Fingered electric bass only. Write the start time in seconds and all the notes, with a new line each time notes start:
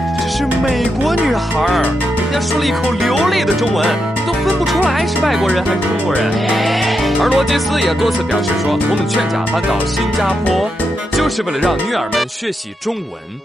Already playing: E2
0.34 B1
0.68 B1
0.84 A1
1.67 B1
2.17 E2
3.00 G2
3.50 A2
4.32 B1
4.82 E2
5.65 G2
6.15 A2
6.98 B1
7.48 E2
8.31 G2
8.81 A2
9.63 B1
10.13 E2
10.46 E2
10.80 E2
11.13 G1
11.63 G1